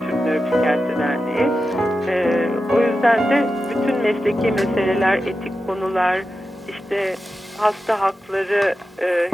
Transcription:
0.00 1.72 F#2 soft
0.00 0.11 F#3 soft
0.00 0.12 B3 soft
0.00 0.12 D#4 soft
0.00 0.52 C#5 medium
0.00 1.82 D#5 medium
0.11 0.49 F#3 soft
0.11 0.49 B3 soft
0.11 0.50 D#4 soft
0.52 0.91 F#3 soft
0.52 0.91 B3 soft
0.52 0.91 D#4 soft
0.52 1.36 B4 medium
0.95 1.33 F#3 soft
0.95 1.33 B3 soft
0.95 1.33 D#4 soft
1.37 1.76 F#3 soft
1.37 1.76 B3 soft
1.37 1.77 D#4 soft
1.37 1.80 A#4 medium
1.72 2.19 F#2 soft
1.78 2.70 G#4 medium
2.24 2.66 G#3 soft
2.24 2.67 B3 soft
2.24 2.67 C#4 soft
2.69 3.16 G#3 soft
2.69 3.16 B3 soft
2.69 3.16 C#4 soft
2.69 3.19 C#5 medium
3.18 3.71 G#3 soft
3.18 3.71 B3 soft
3.18 3.71 C#4 soft
3.18 4.94 F5 medium
3.75 4.34 G#3 soft
3.75 4.34 B3 soft
3.75 4.34 C#4 soft
4.27 7.61 F#1 soft
4.38 7.72 C#2 soft
4.38 4.91 G#3 soft
4.38 4.91 B3 soft
4.38 4.71 C#4 soft
4.49 7.84 F#3 soft
4.61 7.95 A#3 soft
4.72 8.07 C#4 soft
4.83 8.18 F#4 soft
4.94 8.28 F#5 soft

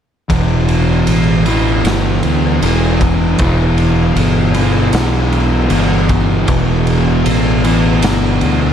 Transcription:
0.29 1.03 E1 loud
0.29 1.47 E2 medium
0.29 1.43 B2 medium
0.29 1.45 E3 medium
0.29 kick loud
0.29 ride medium
0.68 ride medium
1.07 1.80 A1 medium
1.07 ride medium
1.46 2.61 E2 medium
1.46 2.60 B2 medium
1.46 2.63 E3 medium
1.46 ride medium
1.84 2.19 G1 medium
1.84 snare loud
1.84 ride medium
2.23 2.59 D2 medium
2.23 ride medium
2.62 3.35 E1 medium
2.62 3.39 E2 medium
2.62 3.37 B2 medium
2.62 3.41 E3 medium
2.62 ride medium
3.01 kick medium
3.01 ride medium
3.38 4.12 E1 medium
3.38 4.57 E2 medium
3.38 4.53 B2 medium
3.38 4.55 E3 loud
3.38 kick loud
3.38 ride medium
3.78 ride medium
4.16 4.89 G1 medium
4.16 ride medium
4.54 5.70 E2 medium
4.54 5.70 B2 medium
4.54 5.72 E3 medium
4.54 ride medium
4.93 5.67 B1 medium
4.93 snare loud
4.93 ride medium
5.32 ride medium
5.70 6.44 G1 medium
5.70 6.47 E2 medium
5.70 6.47 B2 medium
5.70 6.49 E3 medium
5.70 ride medium
6.09 kick medium
6.09 ride medium
6.47 7.22 E1 medium
6.47 7.65 E2 medium
6.47 7.62 B2 medium
6.47 7.64 E3 medium
6.47 kick loud
6.47 ride medium
6.87 ride medium
7.26 7.99 A1 medium
7.26 ride medium
7.64 8.72 E2 medium
7.64 8.72 B2 medium
7.64 8.72 E3 medium
7.64 ride medium
8.02 8.39 G1 medium
8.02 snare loud
8.02 ride loud
8.41 8.72 D2 medium
8.41 ride medium

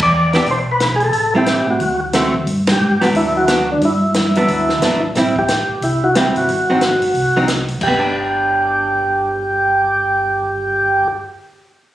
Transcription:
0.00 0.43 E2 medium
0.00 0.33 D5 loud
0.00 kick medium
0.33 0.46 E3 soft
0.33 0.46 B3 medium
0.33 0.46 D4 medium
0.33 0.47 G4 medium
0.33 0.48 D5 medium
0.33 snare soft
0.33 open hi-hat soft
0.46 1.10 B1 medium
0.46 open hi-hat soft
0.51 0.59 C5 medium
0.71 0.93 B4 medium
0.80 snare medium
0.80 closed hi-hat medium
0.96 1.03 G#4 medium
1.00 open hi-hat soft
1.04 1.34 A4 loud
1.13 1.63 A1 medium
1.13 open hi-hat soft
1.35 1.78 G3 medium
1.35 1.79 C4 medium
1.35 1.79 E4 medium
1.35 1.67 G4 medium
1.46 snare medium
1.46 closed hi-hat medium
1.67 1.79 A2 medium
1.67 2.00 F#4 medium
1.80 2.44 D2 medium
1.80 open hi-hat soft
2.13 2.33 D3 medium
2.13 2.33 A3 medium
2.13 2.33 C4 medium
2.13 2.33 F#4 medium
2.13 snare medium
2.13 closed hi-hat medium
2.34 kick medium
2.46 2.78 G2 medium
2.46 open hi-hat soft
2.67 snare medium
2.67 ride medium
2.72 3.04 G4 medium
2.80 3.12 G#2 medium
3.01 3.45 F#3 medium
3.01 3.45 B3 medium
3.01 3.46 D4 medium
3.01 3.09 F#4 medium
3.01 snare soft
3.01 open hi-hat soft
3.13 3.77 D2 medium
3.13 3.37 E4 loud
3.13 open hi-hat soft
3.37 3.70 F#4 loud
3.48 3.66 F#3 medium
3.48 3.67 B3 medium
3.48 3.67 D4 medium
3.48 snare medium
3.48 closed hi-hat medium
3.72 3.82 D4 medium
3.81 4.44 G2 medium
3.81 open hi-hat soft
3.85 5.00 E4 medium
4.14 snare medium
4.14 closed hi-hat medium
4.35 4.80 F#3 medium
4.35 4.80 B3 medium
4.35 4.80 D4 medium
4.35 open hi-hat soft
4.48 4.79 D2 medium
4.48 open hi-hat soft
4.69 snare soft
4.81 5.12 G#1 medium
4.81 5.01 F#3 medium
4.81 5.01 B3 medium
4.81 5.01 D4 medium
4.81 snare medium
4.81 closed hi-hat medium
5.15 5.65 A1 medium
5.15 5.34 G3 medium
5.15 5.35 C4 medium
5.15 5.35 E4 medium
5.15 snare soft
5.15 open hi-hat soft
5.36 5.85 G4 medium
5.36 kick medium
5.48 snare medium
5.48 closed hi-hat medium
5.69 5.76 A1 soft
5.81 6.31 C2 medium
5.81 6.04 E4 medium
5.81 open hi-hat soft
6.04 6.15 F#4 medium
6.15 6.49 G3 medium
6.15 6.49 C4 medium
6.15 6.49 E4 medium
6.15 6.26 G4 medium
6.15 snare medium
6.15 closed hi-hat medium
6.35 6.47 G1 medium
6.35 7.45 F#4 loud
6.35 open hi-hat soft
6.48 6.98 G#1 medium
6.48 open hi-hat soft
6.70 6.81 F#3 medium
6.70 6.81 C4 medium
6.70 6.81 D#4 medium
6.81 snare medium
6.81 closed hi-hat soft
7.02 7.14 G1 medium
7.02 open hi-hat soft
7.14 7.78 C2 medium
7.14 open hi-hat soft
7.37 7.48 F#3 medium
7.37 7.48 C4 medium
7.37 7.48 D#4 medium
7.48 snare medium
7.48 closed hi-hat medium
7.68 open hi-hat soft
7.81 11.05 G1 medium
7.81 11.08 G4 medium
7.81 kick medium
7.81 crash medium
7.88 11.16 B3 medium
7.99 11.27 D4 medium

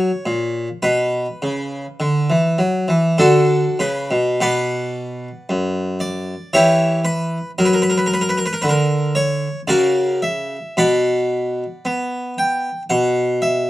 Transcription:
0.00 0.66 C#5 medium
0.26 0.67 A#2 soft
0.82 1.26 B2 medium
0.82 2.83 B4 medium
1.42 1.85 C#3 soft
2.00 2.28 D3 medium
2.30 2.58 E3 soft
2.58 2.87 F#3 soft
2.88 3.17 E3 soft
3.18 3.63 D3 soft
3.18 3.77 D4 soft
3.18 3.77 F#4 medium
3.18 3.80 A4 medium
3.79 4.09 C#3 soft
3.79 4.41 B4 medium
4.11 4.39 B2 soft
4.41 5.28 B2 medium
4.41 5.99 B4 medium
4.41 5.99 D5 medium
4.41 6.02 F#5 medium
5.49 6.33 F#2 soft
6.00 6.53 D5 medium
6.53 7.37 E3 soft
6.53 7.03 E4 medium
6.53 7.03 G4 medium
6.53 6.98 C#5 medium
7.05 7.50 B4 medium
7.58 8.42 F#3 medium
7.58 7.66 A#4 medium
7.65 7.74 B4 medium
7.73 7.82 A#4 medium
7.82 7.90 B4 medium
7.90 7.98 A#4 medium
7.98 8.06 B4 medium
8.06 8.14 A#4 medium
8.14 8.21 B4 medium
8.21 8.29 A#4 medium
8.29 8.37 B4 medium
8.38 8.45 A#4 medium
8.46 8.53 B4 medium
8.53 8.61 A#4 medium
8.62 9.47 D3 medium
8.62 8.69 B4 medium
8.69 9.16 A#4 medium
9.15 9.59 C#5 medium
9.68 10.56 C#3 medium
9.68 10.19 F#4 medium
9.68 10.19 A#4 medium
9.68 10.22 D5 medium
10.22 10.78 E5 medium
10.77 11.63 B2 medium
10.77 12.34 D5 medium
10.77 12.34 F#5 medium
10.77 12.37 B5 loud
11.85 12.69 B3 medium
12.38 12.82 G5 medium
12.90 13.70 B2 medium
12.90 13.42 F#5 medium
13.42 13.70 E5 medium

